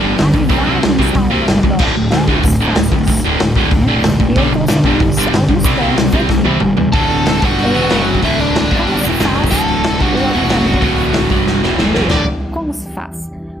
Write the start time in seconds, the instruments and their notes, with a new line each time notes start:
0.00 picked electric bass G1, distorted electric guitar G2 D3 G3
0.17 picked electric bass G1, distorted electric guitar G2 D3, snare, open hi-hat
0.34 picked electric bass B1, distorted electric guitar G2 D3, kick
0.49 picked electric bass C2, distorted electric guitar C3 G3 C4, kick, open hi-hat
0.66 picked electric bass C2, distorted electric guitar C3 G3 C4
0.82 picked electric bass C2, distorted electric guitar C3 G3, snare, open hi-hat
0.99 picked electric bass C2, distorted electric guitar C3 G3 C4, kick
1.13 picked electric bass C2, distorted electric guitar C3 G3, kick, open hi-hat
1.30 picked electric bass C2, distorted electric guitar C3 G3 C4
1.47 picked electric bass G1, distorted electric guitar C3 G3, snare, open hi-hat
1.63 picked electric bass C2, distorted electric guitar C3 G3, kick
1.79 picked electric bass D1, distorted electric guitar D2 A2 D3, kick, crash
1.96 picked electric bass D1, distorted electric guitar D2 A2
2.11 distorted electric guitar D2 A2, picked electric bass D2, snare, open hi-hat
2.28 picked electric bass D1, distorted electric guitar D2 A2 D3, kick
2.43 picked electric bass D1, distorted electric guitar D2 A2, kick, open hi-hat
2.60 picked electric bass D1, distorted electric guitar D2 A2 D3
2.75 picked electric bass D1, distorted electric guitar D2 A2, snare, open hi-hat
2.92 picked electric bass D1, distorted electric guitar D2 A2, kick
3.07 picked electric bass D1, distorted electric guitar D2 A2, kick, open hi-hat
3.25 picked electric bass D1, distorted electric guitar D2 A2 D3
3.39 picked electric bass D1, distorted electric guitar D2 A2, snare, open hi-hat
3.55 picked electric bass D1, distorted electric guitar D2 A2 D3, kick
3.71 picked electric bass D1, distorted electric guitar D2 A2, kick, open hi-hat
3.87 picked electric bass D1, distorted electric guitar D2 A2 D3
4.03 picked electric bass A1, distorted electric guitar D2 A2, snare, open hi-hat
4.20 picked electric bass F#1, distorted electric guitar D2 A2, kick
4.36 picked electric bass G1, distorted electric guitar G2 D3 G3, kick, open hi-hat
4.52 picked electric bass G1, distorted electric guitar G2 D3
4.67 picked electric bass G2, distorted electric guitar G2 D3, snare, open hi-hat
4.84 picked electric bass G1, distorted electric guitar G2 D3 G3, kick
5.00 picked electric bass G1, distorted electric guitar G2 D3, kick, open hi-hat
5.16 picked electric bass G1, distorted electric guitar G2 D3 G3
5.31 picked electric bass G1, distorted electric guitar G2 D3, snare, open hi-hat
5.49 picked electric bass G1, distorted electric guitar G2 D3, kick
5.64 picked electric bass C2, distorted electric guitar C3 G3 C4, kick, open hi-hat
5.81 picked electric bass C2, distorted electric guitar C3 G3 C4
5.97 picked electric bass C2, distorted electric guitar C3 G3, snare, open hi-hat
6.12 picked electric bass C2, distorted electric guitar C3 G3 C4, kick
6.29 picked electric bass C2, distorted electric guitar C3 G3, kick, snare
6.45 picked electric bass C2, distorted electric guitar C3 G3 C4, high tom
6.60 picked electric bass G1, distorted electric guitar C3 G3, mid tom
6.77 picked electric bass E2, distorted electric guitar C3 G3, floor tom
6.93 picked electric bass D1, distorted electric guitar D2 A2 D3, overdriven electric guitar A4 A5, kick, open hi-hat
7.10 open hi-hat
7.26 snare, open hi-hat
7.42 picked electric bass G1, distorted electric guitar G2 D3 G3, overdriven electric guitar F#4 F#5, kick, open hi-hat
7.58 open hi-hat
7.74 picked electric bass E1, distorted electric guitar E2 B2 E3, open hi-hat
7.90 picked electric bass F#1, distorted electric guitar F#2 C#3 F#3, snare, open hi-hat
8.07 open hi-hat
8.15 kick
8.22 picked electric bass D1, distorted electric guitar D2 A2 D3, overdriven electric guitar E4 E5, kick, open hi-hat
8.39 overdriven electric guitar D4 D5, open hi-hat
8.55 snare, open hi-hat
8.71 picked electric bass G1, distorted electric guitar G2 D3 G3, kick, open hi-hat
8.87 open hi-hat
9.02 picked electric bass E1, distorted electric guitar E2 B2 E3, open hi-hat
9.19 picked electric bass F#1, distorted electric guitar F#2 C#3 F#3, snare, open hi-hat
9.35 open hi-hat
9.44 kick
9.51 picked electric bass D1, distorted electric guitar D2 A2 D3, overdriven electric guitar A4 A5, kick, open hi-hat
9.68 open hi-hat
9.84 snare, open hi-hat
10.00 picked electric bass G1, distorted electric guitar G2 D3 G3, overdriven electric guitar F#4 F#5, kick, open hi-hat
10.15 overdriven electric guitar F#4 F#5, open hi-hat
10.33 picked electric bass E1, distorted electric guitar E2 B2 E3, open hi-hat
10.49 picked electric bass F#1, distorted electric guitar F#2 C#3 F#3, snare, open hi-hat
10.66 open hi-hat
10.74 kick
10.80 picked electric bass D1, distorted electric guitar D2 A2 D3, kick, open hi-hat
10.98 open hi-hat
11.13 snare, open hi-hat
11.30 picked electric bass G1, distorted electric guitar G2 D3 G3, kick, open hi-hat
11.47 snare
11.62 picked electric bass E1, distorted electric guitar E2 B2 E3, snare
11.78 picked electric bass E1, distorted electric guitar E2 B2 E3, snare
11.94 picked electric bass F#1, distorted electric guitar F#2 C#3 F#3, snare
12.09 picked electric bass D1, distorted electric guitar D2 A2 D3, overdriven electric guitar D5, snare, floor tom, splash